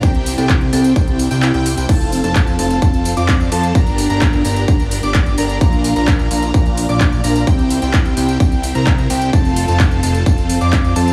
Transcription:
<<
  \new Staff \with { instrumentName = "Digital synth lead" } { \time 4/4 \key f \major \tempo 4 = 129 g''8. g''8. g''8 g''8. g''8 g''8 g''16 | a''8. a''8. a''8 a''8. d'''8. a''8 | bes''8. bes''8. bes''8 bes''8. d'''8. bes''8 | bes''8. bes''8. bes''8 bes''8. d'''8. bes''8 |
g''8. g''8. g''8 g''8. bes''8. g''8 | a''8. a''8. a''8 a''8. d'''8. a''8 | }
  \new Staff \with { instrumentName = "Marimba" } { \time 4/4 \key f \major r8. a'16 r8 a'16 r4 r16 e'4 | r1 | r1 | r1 |
r1 | r1 | }
  \new Staff \with { instrumentName = "Supersaw synth" } { \time 4/4 \key f \major <c' e' g'>8. <c' e' g'>8. <c' e' g'>8 <c' e' g'>8. <c' e' g'>8 <c' e' g'>8 <c' e' g'>16 | <c' f' a'>8. <c' f' a'>8. <c' f' a'>8 <c' f' a'>8. <c' f' d''>8. <c' f' a'>8 | <d' g' bes'>8. <d' g' bes'>8. <d' g' bes'>8 <d' g' bes'>8. <d' g' d''>8. <d' g' bes'>8 | <d' f' bes'>8. <d' f' bes'>8. <d' f' bes'>8 <d' f' bes'>8. <d' f' d''>8. <d' f' bes'>8 |
<c' e' g'>8. <c' e' g'>8. <c' e' g'>8 <c' e' g'>8. <c' e' bes'>8. <c' e' g'>8 | <c' f' a'>8. <c' f' a'>8. <c' f' a'>8 <c' f' a'>8. <c' f' d''>8. <c' f' a'>8 | }
  \new Staff \with { instrumentName = "Analog synth bass" } { \clef bass \time 4/4 \key f \major c,8. c,8. c,8 c,8. c,8 c,8 c,16 | f,,8. f,,8. f,,8 f,,8. f,8. f,8 | g,,8. g,,8. g,,8 g,,8. g,,8. g,,8 | bes,,8. bes,,8. bes,,8 bes,,8. bes,,8. bes,,8 |
c,8. c,8. c,8 c,8. c,8. c,8 | f,,8. f,,8. f,,8 f,,8. f,8. f,8 | }
  \new DrumStaff \with { instrumentName = "Drums" } \drummode { \time 4/4 <hh bd tamb>16 hh16 <hho tamb>16 <hh tamb>16 <hc hh bd tamb>16 hh16 <hho tamb>16 <hh tamb>16 <hh bd tamb>16 hh16 <hho tamb>16 <hh tamb>16 <hc hh tamb>16 hh16 <hho tamb>16 <hh tamb>16 | <cymc hh bd tamb>16 <hh tamb>16 <hho tamb>16 <hh tamb>16 <hc hh bd tamb>16 <hh tamb>16 <hho tamb>16 <hh tamb>16 <hh bd tamb>16 <hh tamb>16 <hho tamb>16 <hh tamb>16 <hc hh bd tamb>16 <hh tamb>16 <hho tamb>16 <hh tamb>16 | <hh bd tamb>16 <hh tamb>16 <hho tamb>16 <hh tamb>16 <hc hh bd tamb>16 <hh tamb>16 <hho tamb>16 <hh tamb>16 <hh bd tamb>16 <hh tamb>16 <hho tamb>16 <hh tamb>16 <hc hh bd tamb>16 <hh tamb>16 <hho tamb>16 <hh tamb>16 | <hh bd tamb>16 <hh tamb>16 <hho tamb>16 <hh tamb>16 <hc hh bd tamb>16 <hh tamb>16 <hho tamb>16 <hh tamb>16 <hh bd tamb>16 <hh tamb>16 <hho tamb>16 <hh tamb>16 <hc hh bd tamb>16 <hh tamb>16 <hho tamb>16 <hh tamb>16 |
<hh bd tamb>16 <hh tamb>16 <hho tamb>16 <hh tamb>16 <hc hh bd tamb>16 <hh tamb>16 <hho tamb>16 <hh tamb>16 <hh bd tamb>16 <hh tamb>16 <hho tamb>16 <hh tamb>16 <hc hh bd tamb>16 <hh tamb>16 <hho tamb>16 <hh tamb>16 | <hh bd tamb>16 <hh tamb>16 <hho tamb>16 <hh tamb>16 <hc hh bd tamb>16 <hh tamb>16 <hho tamb>16 <hh tamb>16 <hh bd tamb>16 <hh tamb>16 <hho tamb>16 <hh tamb>16 <hc hh bd tamb>16 <hh tamb>16 <hho tamb>16 <hh tamb>16 | }
>>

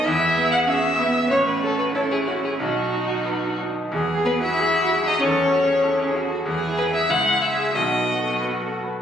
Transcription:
<<
  \new Staff \with { instrumentName = "Violin" } { \time 2/4 \key e \major \tempo 4 = 93 e''8. fis''16 e''4 | cis''16 b'16 a'16 b'16 a'16 gis'16 fis'16 gis'16 | fis'4. r8 | r8 b'16 e''4 dis''16 |
cis''4. r8 | r8 b'16 e''16 fis''8 e''8 | dis''4 r4 | }
  \new Staff \with { instrumentName = "Grand piano" } { \time 2/4 \key e \major e,8 b8 gis'8 b8 | a,,8 cis'8 cis''8 cis'8 | b,,8 dis'8 b'8 dis'8 | \tuplet 3/2 { e,8 gis'8 fis'8 gis'8 fis'8 gis'8 } |
\tuplet 3/2 { e,8 a'8 gis'8 a'8 gis'8 a'8 } | \tuplet 3/2 { e,8 e'8 <gis' e''>8 cis,8 e'8 <gis' e''>8 } | \tuplet 3/2 { b,,8 b'8 a'8 b'8 a'8 b'8 } | }
  \new Staff \with { instrumentName = "Viola" } { \time 2/4 \key e \major e''8. fis''16 e''4 | cis''16 b'16 a'16 b'16 a'16 gis'16 fis'16 gis'16 | fis'4. r8 | r8 b16 e'4 dis'16 |
cis'4. r8 | e'4 e'4 | b4. r8 | }
  \new Staff \with { instrumentName = "Cello" } { \time 2/4 \key e \major e'4 cis'8 b8 | cis'4 e'4 | dis'4. r8 | gis'4 fis'8 gis'8 |
a'8 fis'8 e'8 fis'8 | gis'4 e'4 | fis'4. r8 | }
  \new Staff \with { instrumentName = "Violin" } { \time 2/4 \key e \major gis'4 fis'8 e'8 | fis'4 cis'4 | dis'4. r8 | r8 b16 e'4 dis'16 |
cis'4. r8 | gis'4 gis'4 | fis'4. r8 | }
>>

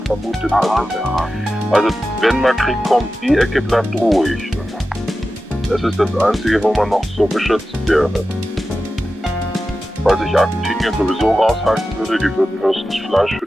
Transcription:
<<
  \new Staff \with { instrumentName = "Grand piano" } { \time 4/4 \key ges \lydian \tempo 4 = 108 r8 ges''4 ges''4 aes''8 bes''8 aes''8 | bes''8 aes''4 r2 r8 | r1 | r1 |
r8 f''4 r8 aes''8 aes''8 bes''8 aes''8 | ges''8 f''8 ges''4. r4. | }
  \new Staff \with { instrumentName = "Reed electric piano" } { \time 4/4 \key ges \lydian << { r1 | r1 | r1 | r1 |
r1 | r2 r8 des''8 f''16 ges''16 bes''8 | } \\ { <ges bes des' ees'>8 r16 <ges bes des' ees'>8. r16 <ges bes des' ees'>8. r16 <ges bes des' ees'>8. r16 <ges bes des' ges'>16~ | <ges bes des' ges'>8 r16 <ges bes des' ges'>8. r16 <ges bes des' ges'>8. r16 <ges bes des' ees'>8. <aes bes des' f'>8~ | <aes bes des' f'>8 r16 <aes bes des' f'>8. r16 <aes bes des' f'>8. r16 <aes bes des' f'>8. r16 <aes bes des' f'>16~ | <aes bes des' f'>8 r16 <aes bes des' ges'>8. r16 <aes bes des' ges'>8. r16 <aes bes des' ges'>8. <aes c' des' f'>8~ |
<aes c' des' f'>8 r16 <aes c' des' f'>8. r16 <aes c' des' aes'>8. r16 <aes c' des' f'>8. r16 <aes c' des' f'>16 | r8. <aes bes des' ees'>8. r16 <aes bes des' ges'>8. r16 <aes bes des' f'>8. r16 <aes bes des' ges'>16 | } >> }
  \new Staff \with { instrumentName = "Trombone" } { \clef bass \time 4/4 \key ges \lydian r8 ges4 ges4 aes8 bes8 aes8 | bes8 aes4 r2 r8 | r1 | r1 |
r8 f4 r8 aes8 aes8 bes8 aes8 | ges8 f8 ges4. r4. | }
  \new Staff \with { instrumentName = "Fingered electric bass" } { \clef bass \time 4/4 \key ges \lydian aes,,16 r16 aes,,8 r8. c,16 aes,,16 aes,4 r16 aes,,16 r16 | aes,,16 r16 aes,,8 r8. c,16 aes,,16 aes,4 r16 ges,,16 r16 | ges,,16 r16 ges,,8 r8. c,16 ges,,16 ges,4 r16 ges,,16 r16 | ges,,16 r16 ges,,8 r8. c,16 ges,,16 ges,4 r16 f,,16 r16 |
f,,16 r16 f,,8 r8. ees,16 f,,16 f,4 r16 des,16 r16 | ges,,16 r16 ges,,8 r8. c,16 r2 | }
  \new DrumStaff \with { instrumentName = "Drums" } \drummode { \time 4/4 <bd cymr>16 sn16 <hhp bd cymr>16 cymr16 <cymr sn>16 bd16 <hhp cymr sn>16 cymr16 <bd cymr>8 <hhp cymr>16 cymr16 cymr16 <bd sn>16 <hhp bd cymr>16 <cymr sn>16 | <bd cymr>16 sn16 <hhp bd cymr>8 <cymr sn>16 bd16 <hhp cymr>16 cymr16 <bd cymr>8 <hhp bd cymr>16 cymr16 cymr16 <bd sn>16 <hhp cymr>16 cymr16 | <bd cymr>16 sn16 <hhp bd cymr>16 <cymr sn>16 <cymr sn>16 bd16 <hhp cymr>16 cymr16 <bd cymr>8 <hhp cymr>16 cymr16 cymr16 <bd sn>16 <hhp bd cymr>16 cymr16 | <bd cymr>16 sn16 <hhp bd cymr sn>8 <cymr sn>16 bd16 <hhp cymr sn>16 cymr16 <bd cymr>8 <hhp bd cymr>16 cymr16 cymr16 <bd sn>16 <hhp cymr>16 cymr16 |
<bd cymr>8 <hhp bd cymr>16 cymr16 <cymr sn>16 bd16 <hhp cymr sn>16 cymr16 <bd cymr>8 <hhp cymr>16 cymr16 cymr16 <bd sn>16 <hhp bd cymr>16 cymr16 | <bd cymr>8 <hhp bd cymr>16 sn16 <cymr sn>16 bd16 <hhp cymr>16 cymr16 r4 sn8 toml16 tomfh16 | }
>>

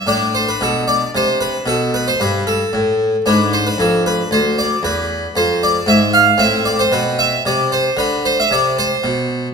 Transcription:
<<
  \new Staff \with { instrumentName = "Harpsichord" } { \time 12/8 \key a \minor \tempo 4. = 76 << { d''8 c''16 b'16 a'8 d''8 c''8 b'8 a'8 b'16 c''16 b'8 a'4. | b'8 c''16 b'16 a'8 b'8 c''8 d''8 b'4 c''8 d''8 e''8 f''8 | e''8 d''16 c''16 b'8 e''8 d''8 c''8 b'8 c''16 e''16 d''8 c''4. | } \\ { d'1. | d'1. | c'1. | } >> }
  \new Staff \with { instrumentName = "Harpsichord" } { \clef bass \time 12/8 \key a \minor a,4 b,4 c4 b,4 g,4 a,4 | gis,4 f,4 d,4 e,4 f,4 gis,4 | a,4 b,4 c4 d4 c4 b,4 | }
>>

